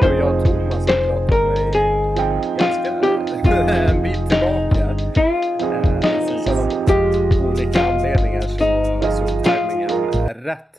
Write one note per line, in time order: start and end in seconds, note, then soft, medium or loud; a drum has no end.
0.01 1.29 F1 medium
0.01 1.16 F3 medium
0.01 1.17 C4 medium
0.01 1.17 D#4 medium
0.01 1.18 G#4 medium
0.01 0.87 C5 medium
0.01 kick loud
0.01 closed hi-hat medium
0.45 kick medium
0.45 closed hi-hat medium
0.71 closed hi-hat soft
0.87 1.31 C5 loud
0.87 snare loud
0.87 closed hi-hat medium
1.29 2.37 G1 medium
1.29 1.74 A#4 medium
1.29 kick loud
1.29 closed hi-hat medium
1.56 closed hi-hat medium
1.73 2.59 G#4 medium
1.73 closed hi-hat medium
2.15 2.74 F3 medium
2.15 2.74 C4 medium
2.15 2.75 D#4 medium
2.15 2.76 G5 medium
2.15 closed hi-hat medium
2.43 closed hi-hat soft
2.59 3.03 F4 medium
2.59 snare loud
2.59 closed hi-hat medium
2.85 closed hi-hat soft
3.00 3.31 F3 medium
3.00 3.32 C4 soft
3.00 3.33 D#4 medium
3.00 3.33 F4 medium
3.00 3.14 G4 medium
3.00 closed hi-hat medium
3.27 closed hi-hat soft
3.44 4.69 F1 loud
3.44 4.59 F3 medium
3.44 4.60 C4 medium
3.44 4.61 D#4 medium
3.44 4.33 F4 medium
3.44 kick loud
3.44 closed hi-hat medium
3.48 4.61 G#4 medium
3.73 snare soft
3.88 kick medium
3.88 closed hi-hat medium
4.14 closed hi-hat soft
4.30 5.13 D#4 medium
4.30 snare loud
4.30 closed hi-hat medium
4.72 5.08 G1 medium
4.72 kick loud
4.72 closed hi-hat medium
4.99 closed hi-hat soft
5.15 6.41 F4 medium
5.15 kick medium
5.15 closed hi-hat medium
5.42 closed hi-hat soft
5.59 6.17 F3 medium
5.59 6.18 C4 medium
5.59 6.18 D#4 medium
5.59 6.19 G#4 medium
5.59 closed hi-hat soft
5.84 5.99 F1 medium
5.84 kick medium
5.84 closed hi-hat soft
6.02 6.84 D#4 medium
6.02 snare loud
6.02 closed hi-hat medium
6.28 closed hi-hat soft
6.44 6.66 G#1 medium
6.44 6.75 F3 medium
6.44 6.76 C4 medium
6.44 6.76 D#4 medium
6.44 6.77 G4 medium
6.44 closed hi-hat medium
6.70 closed hi-hat soft
6.86 8.12 F1 medium
6.86 8.01 F3 medium
6.86 8.03 G#3 medium
6.86 8.02 F4 medium
6.86 7.74 G4 medium
6.86 8.03 D#5 medium
6.86 kick loud
6.86 closed hi-hat medium
6.86 shaker medium
7.12 closed hi-hat soft
7.12 shaker soft
7.31 kick medium
7.31 closed hi-hat medium
7.55 closed hi-hat soft
7.55 shaker soft
7.72 8.62 F4 medium
7.72 snare loud
7.72 closed hi-hat medium
7.72 shaker medium
7.99 shaker soft
8.14 9.40 G1 medium
8.14 kick loud
8.14 closed hi-hat medium
8.41 closed hi-hat soft
8.41 shaker medium
8.58 9.48 D#4 medium
8.58 closed hi-hat medium
8.58 shaker medium
8.84 shaker medium
9.01 9.59 F3 medium
9.01 9.60 F4 medium
9.01 9.61 G#4 medium
9.01 9.61 D#5 medium
9.01 closed hi-hat medium
9.27 closed hi-hat soft
9.27 shaker soft
9.44 10.28 F4 medium
9.44 snare loud
9.44 closed hi-hat medium
9.44 shaker medium
9.70 shaker soft
9.87 10.18 F3 medium
9.87 10.18 F4 soft
9.87 10.19 G#4 medium
9.87 10.19 A#4 medium
9.87 closed hi-hat medium
10.12 10.28 A1 medium
10.12 closed hi-hat soft
10.12 shaker soft